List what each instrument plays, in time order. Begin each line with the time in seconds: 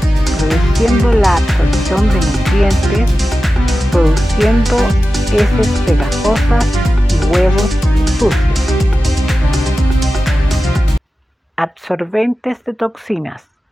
Already playing: analog synth pad G4
0.02 analog synth pad C3 C4 D#4, digital synth lead D#3, analog polysynth D#4, synth arpeggio sound D#4 D#5, string section G4, kick, ride, shaker
0.15 detuned saw bass C2, string section C5, snare
0.26 detuned saw bass C2, synth arpeggio sound C4 C5, cross-stick, open hi-hat, ride, shaker
0.39 detuned saw bass G1, synth arpeggio sound D#4 D#5, string section D#5, shaker
0.51 digital synth lead F3, analog polysynth F4, kick, cross-stick, snare, clap, mid tom, ride, shaker
0.63 detuned saw bass C2, synth arpeggio sound G4 G5
0.75 detuned saw bass C2, synth arpeggio sound D#4 D#5, open hi-hat, ride, shaker
0.88 detuned saw bass C2, digital synth lead G3, analog polysynth G4, cross-stick, shaker
1.00 synth arpeggio sound C4 C5, kick, ride, shaker
1.12 detuned saw bass C2, synth arpeggio sound D#4 D#5, cross-stick, ride
1.24 detuned saw bass C2, mid tom, open hi-hat, ride, shaker
1.36 detuned saw bass C2, synth arpeggio sound G4 G5, ride, shaker
1.49 synth arpeggio sound D#4 D#5, kick, cross-stick, snare, clap, ride, shaker
1.61 detuned saw bass C2, digital synth lead D3, analog polysynth D4
1.73 detuned saw bass C2, synth arpeggio sound C4 C5, cross-stick, open hi-hat, ride, shaker
1.85 detuned saw bass C2, synth arpeggio sound D#4 D#5, shaker
1.97 digital synth lead C3, analog polysynth C4, kick, mid tom, ride, shaker
2.10 detuned saw bass C2, synth arpeggio sound G4 G5, cross-stick, snare
2.21 detuned saw bass C2, synth arpeggio sound D#4 D#5, open hi-hat, ride, shaker
2.34 detuned saw bass G1, cross-stick, snare, shaker
2.46 digital synth lead D3, synth arpeggio sound C4 C5, analog polysynth D4, kick, snare, clap, ride, shaker
2.58 detuned saw bass C2, synth arpeggio sound D#4 D#5
2.70 detuned saw bass C2, cross-stick, snare, mid tom, open hi-hat, ride, shaker
2.83 detuned saw bass C2, digital synth lead F3, analog polysynth F4, synth arpeggio sound G4 G5, shaker
2.95 synth arpeggio sound D#4 D#5, kick, cross-stick, ride, shaker
3.07 detuned saw bass C2, snare, ride
3.19 detuned saw bass C2, synth arpeggio sound C4 C5, open hi-hat, shaker
3.32 detuned saw bass C2, synth arpeggio sound D#4 D#5, cross-stick, ride, shaker
3.43 kick, snare, clap, mid tom, ride, shaker
3.56 detuned saw bass C2, digital synth lead B2, analog polysynth B3, synth arpeggio sound G4 G5, cross-stick
3.68 detuned saw bass C2, synth arpeggio sound D#4 D#5, open hi-hat, ride, shaker
3.80 detuned saw bass C2, shaker
3.92 digital synth lead D3, analog synth pad B3 D4 G4, synth arpeggio sound B3 B4, analog polysynth D4, kick, cross-stick, ride, shaker
4.05 detuned saw bass G1, synth arpeggio sound D4 D5, string section B4, snare
4.17 detuned saw bass G1, cross-stick, mid tom, open hi-hat, ride, shaker
4.22 string section D5
4.29 detuned saw bass F1, synth arpeggio sound G4 G5, shaker
4.41 digital synth lead D3, synth arpeggio sound D4 D5, analog polysynth D4, kick, snare, clap, ride, shaker
4.54 detuned saw bass G1, cross-stick
4.66 detuned saw bass G1, synth arpeggio sound B3 B4, open hi-hat, ride, shaker
4.78 detuned saw bass G1, digital synth lead G3, synth arpeggio sound D4 D5, analog polysynth G4, cross-stick, snare, shaker
4.90 kick, mid tom, ride, shaker
5.02 detuned saw bass G1, synth arpeggio sound G4 G5, ride
5.14 detuned saw bass G1, synth arpeggio sound D4 D5, cross-stick, snare, open hi-hat, shaker
5.27 detuned saw bass G1, ride, shaker
5.38 synth arpeggio sound B3 B4, kick, cross-stick, snare, clap, ride, shaker
5.51 detuned saw bass G1, digital synth lead B2, analog polysynth B3, synth arpeggio sound D4 D5
5.63 detuned saw bass G1, mid tom, open hi-hat, ride, shaker
5.76 detuned saw bass G1, synth arpeggio sound G4 G5, cross-stick, shaker
5.88 digital synth lead D3, analog polysynth D4, synth arpeggio sound D4 D5, kick, ride, shaker
6.00 detuned saw bass G1, cross-stick, snare
6.12 detuned saw bass G1, synth arpeggio sound B3 B4, open hi-hat, ride, shaker
6.24 detuned saw bass F1, synth arpeggio sound D4 D5, shaker
6.36 digital synth lead D3, analog polysynth D4, kick, cross-stick, snare, clap, mid tom, ride, shaker
6.49 detuned saw bass G1, synth arpeggio sound G4 G5
6.60 detuned saw bass G1, synth arpeggio sound D4 D5, cross-stick, open hi-hat, ride, shaker
6.73 detuned saw bass G1, digital synth lead F3, analog polysynth F4, shaker
6.85 synth arpeggio sound B3 B4, kick, ride, shaker
6.97 detuned saw bass G1, synth arpeggio sound D4 D5, cross-stick
7.09 detuned saw bass G1, mid tom, open hi-hat, ride, shaker
7.22 detuned saw bass G1, synth arpeggio sound G4 G5, cross-stick, shaker
7.34 synth arpeggio sound D4 D5, kick, snare, clap, ride, shaker
7.46 detuned saw bass G1, digital synth lead G3, analog polysynth G4
7.58 detuned saw bass G1, synth arpeggio sound B3 B4, cross-stick, snare, open hi-hat, ride, shaker
7.71 detuned saw bass G1, synth arpeggio sound D4 D5, shaker
7.82 analog synth pad C3 C4 D#4 G4, digital synth lead D#3, synth arpeggio sound C4 C5, analog polysynth D#4, kick, ride, shaker
7.95 detuned saw bass C2, synth arpeggio sound D#4 D#5, string section G5, snare
8.03 string section C5
8.07 detuned saw bass C2, cross-stick, open hi-hat, ride, shaker
8.19 detuned saw bass G1, synth arpeggio sound G4 G5, shaker
8.31 digital synth lead F3, synth arpeggio sound D#4 D#5, analog polysynth F4, kick, cross-stick, snare, clap, mid tom, ride, shaker
8.41 detuned saw bass C2, string section D#5
8.56 detuned saw bass C2, synth arpeggio sound C4 C5, open hi-hat, ride, shaker
8.68 detuned saw bass C2, digital synth lead G3, synth arpeggio sound D#4 D#5, analog polysynth G4, cross-stick, shaker
8.80 kick, ride, shaker
8.93 detuned saw bass C2, synth arpeggio sound G4 G5, cross-stick, ride
9.05 detuned saw bass C2, synth arpeggio sound D#4 D#5, mid tom, open hi-hat, ride, shaker
9.17 detuned saw bass C2, ride, shaker
9.29 synth arpeggio sound C4 C5, kick, cross-stick, snare, clap, ride, shaker
9.41 detuned saw bass C2, digital synth lead D3, analog polysynth D4, synth arpeggio sound D#4 D#5
9.53 detuned saw bass C2, cross-stick, open hi-hat, ride, shaker
9.66 detuned saw bass C2, synth arpeggio sound G4 G5, shaker
9.78 digital synth lead C3, analog polysynth C4, synth arpeggio sound D#4 D#5, kick, mid tom, ride, shaker
9.90 detuned saw bass C2, cross-stick, snare
10.02 detuned saw bass C2, synth arpeggio sound C4 C5, open hi-hat, ride, shaker
10.14 detuned saw bass G1, synth arpeggio sound D#4 D#5, cross-stick, snare, shaker
10.27 digital synth lead D3, analog polysynth D4, kick, snare, clap, ride, shaker
10.39 detuned saw bass C2, synth arpeggio sound G4 G5
10.51 detuned saw bass C2, synth arpeggio sound D#4 D#5, cross-stick, snare, mid tom, open hi-hat, ride, shaker
10.63 detuned saw bass C2, digital synth lead F3, analog polysynth F4, shaker
10.75 synth arpeggio sound C4 C5, kick, cross-stick, ride, shaker
10.88 detuned saw bass C2, synth arpeggio sound D#4 D#5, snare, ride